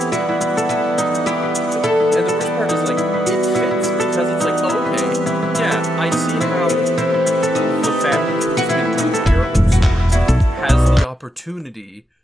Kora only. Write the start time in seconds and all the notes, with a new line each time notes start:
0.12 E4
0.29 E4
0.41 E4
0.57 A4
0.98 D#4
1.26 E4
1.43 B4
1.84 E4
2.00 E4
2.12 E4
2.28 A4
2.69 D#4
2.97 E4
3.14 B4
3.54 E4
3.71 E4
3.83 E4
4.00 A4
4.40 D#4
4.69 E4
4.85 B4
5.26 E4
5.43 E4
5.55 E4
5.71 A4
6.12 D#4
6.40 E4
6.57 B4
6.98 E4
7.14 E4
7.26 E4
7.43 A4
7.83 D#4
8.12 E4
8.28 B4
8.69 E4
8.85 E4
8.97 E4
9.13 A4
9.26 E4
9.42 B4
9.83 E4
10.00 E4
10.11 E4
10.28 A4
10.69 D#4
10.97 E4